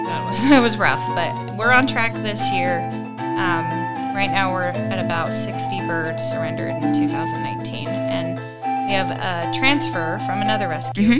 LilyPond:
<<
  \new Staff \with { instrumentName = "Quena" } { \time 6/8 \key a \dorian \tempo 4. = 77 ais''4 a''8 ais''4 r8 | e''4 r8 g''4 r8 | a''4. g''4 r8 | e''4. g''8 a''8 e''8~ |
e''4 g''8 a''4 r8 | e''4 r8 g''4 r8 | a''4. g''4 r8 | }
  \new Staff \with { instrumentName = "Charango" } { \time 6/8 \key a \dorian <ais' cis'' fis''>8 <ais' cis'' fis''>16 <cis'' fis''>16 <ais' cis'' fis''>8 <ais' cis'' fis''>16 <cis'' fis''>16 <ais' cis'' fis''>8 <ais' cis'' fis''>16 <cis'' fis''>16 | <e' a' c'' e'' a''>8 <e' a' e'' a''>16 <e' a' a''>16 <e' a' c'' e'' a''>8 <e' a' e'' a''>16 <e' a' a''>16 <e' a' c'' e'' a''>8 <e' a' e'' a''>16 <e' a' a''>16 | <e' g' c'' e'' g''>8 <e' c'' e'' g''>16 <e' c'' g''>16 <e' g' c'' e'' g''>8 <e' c'' e'' g''>16 <e' c'' g''>16 <e' g' c'' e'' g''>8 <e' c'' e'' g''>16 <e' c'' g''>16 | <e' a' c'' e'' a''>8 <e' a' e'' a''>16 <e' a' a''>16 <e' a' c'' e'' a''>8 <e' a' e'' a''>16 <e' a' a''>16 <e' a' c'' e'' a''>8 <e' a' e'' a''>16 <e' a' a''>16 |
<e' a' c'' e'' a''>8 <e' a' e'' a''>16 <e' a' a''>16 <e' a' c'' e'' a''>8 <e' a' e'' a''>16 <e' a' a''>16 <e' a' c'' e'' a''>8 <e' a' e'' a''>16 <e' a' a''>16 | <e' a' c'' e'' a''>8 <e' a' e'' a''>16 <e' a' a''>16 <e' a' c'' e'' a''>8 <e' a' e'' a''>16 <e' a' a''>16 <e' a' c'' e'' a''>8 <e' a' e'' a''>16 <e' a' a''>16 | <e' g' c'' e'' g''>8 <e' c'' e'' g''>16 <e' c'' g''>16 <e' g' c'' e'' g''>8 <e' c'' e'' g''>16 <e' c'' g''>16 <e' g' c'' e'' g''>8 <e' c'' e'' g''>16 <e' c'' g''>16 | }
  \new Staff \with { instrumentName = "Nylon-string guitar" } { \time 6/8 \key a \dorian fis,8 <ais cis' fis'>8 <ais cis' fis'>8 cis8 <ais cis' fis'>8 <ais cis' fis'>8 | a,8 <a c' e'>8 <a c' e'>8 e,8 <a c' e'>8 <a c' e'>8 | c8 <g c' e'>8 <g c' e'>8 g,8 <g c' e'>8 <g c' e'>8 | a,8 <a c' e'>8 <a c' e'>8 e,8 <a c' e'>8 <a c' e'>8 |
a,8 <a c' e'>8 <a c' e'>8 e,8 <a c' e'>8 <a c' e'>8 | r2. | r2. | }
  \new Staff \with { instrumentName = "Pan flute" } { \time 6/8 \key a \dorian fis'4 fis'8 fis'4 r8 | c'4 r8 c'4 r8 | e'4. c'4 r8 | c'4. c'8 e'8 c'8~ |
c'4 d'8 e'4 r8 | c'4 r8 c'4 r8 | e'4. c'4 r8 | }
>>